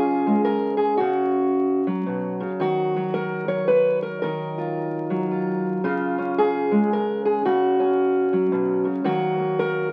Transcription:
0.00 0.99 C#3 medium
0.00 0.98 C#4 soft
0.00 0.47 F4 medium
0.00 0.44 G#4 medium
0.27 0.98 G#3 soft
0.45 0.77 A#4 medium
0.77 0.97 G#4 medium
0.97 1.88 C#3 medium
0.97 2.40 F#4 medium
1.87 2.96 F#3 medium
2.06 2.41 B2 medium
2.40 2.61 C#3 medium
2.60 4.19 D#3 medium
2.60 3.48 F#4 medium
2.96 3.48 F#3 soft
3.14 3.67 A#4 medium
3.48 5.09 F#3 medium
3.48 4.22 C#5 medium
3.68 4.02 B4 medium
4.02 4.21 A#4 medium
4.22 5.81 D#3 medium
4.22 5.83 A#4 medium
4.58 5.30 F4 soft
5.10 5.83 F#3 medium
5.31 5.82 F4 soft
5.84 7.44 C#3 medium
5.84 6.91 F4 medium
6.18 7.42 C#4 soft
6.38 6.91 G#4 medium
6.71 7.42 G#3 medium
6.93 7.25 A#4 medium
7.25 7.45 G#4 medium
7.45 8.32 C#3 medium
7.45 8.86 F#4 medium
7.80 9.06 C#4 soft
8.33 9.04 F#3 medium
8.52 8.85 B2 medium
8.85 9.05 C#3 soft
9.04 9.92 D#3 medium
9.04 9.91 F#3 soft
9.04 9.39 A#3 soft
9.04 9.92 F#4 medium
9.39 9.92 A#3 soft
9.59 9.92 A#4 loud

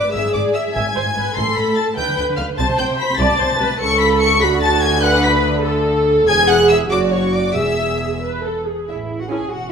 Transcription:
0.00 0.10 B4 medium
0.00 0.14 D5 medium
0.00 0.13 D6 medium
0.04 0.08 G#2 medium
0.13 0.19 G#1 medium
0.13 0.18 G#2 loud
0.13 0.75 G#4 medium
0.13 0.34 E5 medium
0.13 0.34 E6 loud
0.24 0.28 G#2 medium
0.34 0.39 G#1 medium
0.34 0.39 G#2 medium
0.34 0.54 D5 medium
0.34 0.42 D6 medium
0.45 0.49 G#2 medium
0.54 0.76 E5 medium
0.54 0.62 E6 medium
0.66 0.70 G#2 medium
0.75 0.80 G#1 medium
0.75 0.79 G#2 medium
0.75 0.84 E5 medium
0.75 1.37 G#5 loud
0.75 1.36 G#6 loud
0.85 0.90 G#2 medium
0.95 1.01 G#1 medium
0.95 0.99 G#2 medium
0.95 1.04 C5 medium
1.05 1.09 G#2 medium
1.16 1.21 G#1 medium
1.16 1.20 G#2 medium
1.16 1.36 B4 medium
1.25 1.30 G#2 medium
1.36 1.41 A1 medium
1.36 1.40 A2 medium
1.36 1.96 A4 medium
1.36 1.57 C6 loud
1.36 1.57 C7 loud
1.47 1.51 A2 medium
1.56 1.62 A1 medium
1.56 1.61 A2 medium
1.56 1.77 B5 medium
1.56 1.77 B6 loud
1.67 1.71 A2 medium
1.76 1.97 A5 medium
1.76 1.85 A6 loud
1.88 1.92 A2 medium
1.97 2.02 D2 medium
1.97 2.02 D3 medium
1.97 2.57 B4 medium
1.97 2.15 G5 loud
1.97 2.17 G6 loud
2.08 2.12 D3 medium
2.16 2.22 D2 medium
2.16 2.22 D3 medium
2.16 2.24 G5 medium
2.16 2.26 G6 loud
2.28 2.32 D3 loud
2.36 2.42 D2 medium
2.36 2.43 D3 medium
2.36 2.44 F5 medium
2.36 2.46 F6 medium
2.49 2.53 D3 medium
2.58 2.62 C2 medium
2.58 2.63 C3 loud
2.58 3.19 C5 loud
2.58 2.78 A5 loud
2.58 2.67 A6 loud
2.69 2.73 C3 medium
2.78 2.83 C2 medium
2.78 2.83 C3 medium
2.78 2.99 G5 medium
2.78 2.86 G6 loud
2.89 2.93 C3 loud
2.99 3.19 B5 loud
2.99 3.19 B6 loud
3.10 3.14 C3 medium
3.19 3.24 C2 loud
3.19 3.24 C3 loud
3.19 3.40 D5 loud
3.19 3.81 A5 medium
3.19 3.80 A6 loud
3.31 3.35 C3 medium
3.40 3.44 C2 medium
3.40 3.45 C3 medium
3.40 3.60 C5 medium
3.51 3.55 C3 loud
3.60 3.64 C2 medium
3.60 3.64 C3 medium
3.60 3.80 B4 loud
3.70 3.74 C3 medium
3.80 4.38 C#2 medium
3.80 4.38 C#3 loud
3.80 4.41 A4 loud
3.80 4.01 C#6 loud
3.80 4.01 C#7 loud
4.01 4.22 B5 loud
4.01 4.09 B6 loud
4.20 4.42 C#6 loud
4.20 4.41 C#7 loud
4.41 6.28 D2 loud
4.41 6.28 D3 loud
4.41 5.03 F#4 loud
4.41 4.63 B5 loud
4.41 4.49 B6 loud
4.61 4.83 A5 loud
4.61 4.82 A6 loud
4.83 5.03 G#5 loud
4.83 5.03 G#6 loud
5.02 5.64 B4 loud
5.02 5.25 F#5 loud
5.02 5.24 F#6 loud
5.23 5.46 B5 loud
5.23 5.31 B6 loud
5.65 6.26 A4 loud
6.26 6.87 E1 medium
6.26 6.86 E2 loud
6.26 6.91 G#4 loud
6.26 6.48 G#5 loud
6.26 6.48 G#6 loud
6.49 6.70 F#5 loud
6.49 6.70 F#6 loud
6.69 6.80 E5 loud
6.69 6.77 E6 loud
6.91 7.55 F#1 medium
6.91 7.55 F#2 medium
6.91 7.55 F#4 medium
6.91 7.12 D5 loud
6.91 6.99 D6 loud
7.12 7.34 C#5 medium
7.12 7.35 C#6 medium
7.34 7.56 D5 medium
7.34 7.56 D6 loud
7.56 8.68 E1 medium
7.56 8.68 E2 medium
7.56 8.19 G#4 medium
7.56 8.22 E5 medium
7.56 8.23 E6 loud
8.24 8.44 B4 medium
8.44 8.67 A4 medium
8.66 8.88 G#4 medium
8.88 9.41 A1 soft
8.88 9.18 E4 medium
8.88 8.97 E5 soft
9.20 9.31 F#4 medium
9.20 9.31 F#5 soft
9.29 9.40 C#4 soft
9.29 9.40 E4 soft
9.29 9.51 G#4 medium
9.29 9.41 A4 soft
9.29 9.51 G#5 medium
9.50 9.71 E1 soft
9.50 9.71 F#4 medium
9.50 9.71 F#5 medium

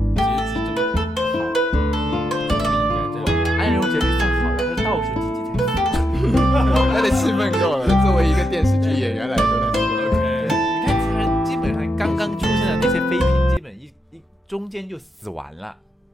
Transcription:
0.00 0.12 G#1 medium
0.00 0.13 E3 medium
0.00 0.16 D4 soft
0.16 0.67 A1 medium
0.16 0.94 A3 medium
0.16 0.38 G4 medium
0.38 0.76 A4 medium
0.56 0.94 E4 soft
0.77 0.96 B4 medium
0.94 1.45 E2 medium
0.94 1.33 A3 soft
0.94 1.02 A4 medium
1.17 1.55 C5 medium
1.34 1.72 E4 soft
1.55 1.93 B4 medium
1.73 2.24 D2 medium
1.73 3.24 D3 medium
1.93 2.31 A4 medium
2.13 2.50 F4 soft
2.31 2.49 C5 medium
2.50 3.00 A1 medium
2.50 2.89 A3 soft
2.50 2.57 D5 medium
2.60 2.66 E5 medium
2.65 3.05 D5 medium
2.90 3.27 F4 soft
3.27 3.76 E2 medium
3.27 4.02 E3 medium
3.27 3.45 G#4 medium
3.45 3.84 A4 medium
3.66 4.02 B3 soft
3.82 4.00 B4 medium
4.01 4.51 B1 medium
4.01 4.39 E3 soft
4.01 4.21 A4 medium
4.20 4.59 G#4 medium
4.40 4.77 B3 soft
4.59 4.78 B4 medium
4.77 5.27 A1 medium
4.77 5.53 A3 medium
4.77 5.53 A4 medium
5.16 5.54 E4 soft
5.54 5.67 B1 medium
5.54 5.93 A3 soft
5.59 5.67 B4 medium
5.68 5.76 A4 medium
5.74 5.92 E2 medium
5.74 5.85 G4 medium
5.86 5.94 A4 medium
5.93 6.12 D2 medium
5.93 6.32 E4 soft
6.13 6.32 C2 medium
6.34 6.85 C2 medium
6.34 6.72 C4 medium
6.34 6.76 D5 medium
6.74 7.10 C4 soft
6.74 7.53 C5 medium
7.11 7.61 G2 medium
7.11 7.48 C4 medium
7.51 7.87 C4 soft
7.51 7.63 A4 medium
7.87 8.36 C2 medium
7.87 9.33 G3 medium
7.87 8.60 G4 medium
8.26 8.62 C4 soft
8.62 9.10 G2 medium
8.62 8.99 C4 soft
9.01 9.36 C4 medium
9.36 9.85 A1 medium
9.36 10.11 A3 medium
9.36 9.72 D5 loud
9.74 10.10 E4 medium
9.74 10.49 C5 loud
10.12 10.61 E2 medium
10.12 10.48 A3 medium
10.50 10.87 E4 medium
10.50 10.88 A4 medium
10.87 11.37 A1 medium
10.87 12.39 E3 medium
10.87 11.60 G4 medium
11.27 11.63 E4 soft
11.64 12.15 E2 medium
11.64 12.02 A3 soft
12.05 12.42 E4 soft
12.41 12.92 F1 medium
12.41 13.20 F3 medium
12.41 12.82 A4 medium
12.82 13.20 C4 soft
12.82 13.20 B4 medium
13.20 13.57 C2 medium
13.20 13.57 F3 soft
13.20 13.57 C5 medium

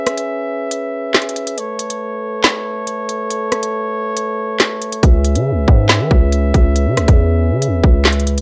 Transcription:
0.00 1.54 C#4 medium
0.00 1.54 G#4 medium
0.00 4.99 B4 medium
0.00 1.54 E5 medium
0.07 cross-stick loud
0.07 closed hi-hat medium
0.18 closed hi-hat medium
0.71 closed hi-hat medium
1.15 snare loud
1.15 clap medium
1.15 closed hi-hat soft
1.22 closed hi-hat medium
1.29 closed hi-hat medium
1.36 closed hi-hat medium
1.47 closed hi-hat medium
1.58 5.00 A3 medium
1.58 5.00 A4 medium
1.58 5.00 C#5 medium
1.58 closed hi-hat medium
1.79 closed hi-hat medium
1.90 closed hi-hat medium
2.44 snare loud
2.44 clap medium
2.44 closed hi-hat medium
2.87 closed hi-hat medium
3.09 closed hi-hat medium
3.30 closed hi-hat medium
3.52 cross-stick medium
3.52 closed hi-hat medium
3.63 closed hi-hat medium
4.17 closed hi-hat medium
4.60 snare loud
4.60 clap medium
4.60 closed hi-hat medium
4.82 closed hi-hat medium
4.92 closed hi-hat medium
5.03 5.37 C#2 loud
5.03 8.41 C#4 medium
5.03 8.41 G#4 medium
5.03 8.41 B4 medium
5.03 8.41 E5 medium
5.03 kick loud
5.03 closed hi-hat medium
5.24 closed hi-hat medium
5.35 5.53 C#3 loud
5.35 closed hi-hat medium
5.52 5.67 C#2 loud
5.68 6.02 G#2 loud
5.68 kick loud
5.89 snare loud
5.89 clap medium
5.89 closed hi-hat medium
6.00 6.10 E3 loud
6.11 6.52 C#2 loud
6.11 kick loud
6.32 closed hi-hat medium
6.54 6.88 C#2 loud
6.54 kick medium
6.54 closed hi-hat medium
6.76 closed hi-hat medium
6.87 6.99 C#3 loud
6.97 7.08 C#2 medium
6.97 cross-stick loud
6.97 closed hi-hat medium
7.08 7.53 E2 loud
7.08 kick loud
7.08 closed hi-hat medium
7.51 7.69 C#3 loud
7.62 closed hi-hat medium
7.67 7.83 E2 loud
7.84 8.41 C#2 loud
7.84 kick loud
8.05 snare loud
8.05 clap medium
8.05 closed hi-hat soft
8.12 closed hi-hat medium
8.20 closed hi-hat medium
8.27 closed hi-hat medium
8.38 closed hi-hat medium

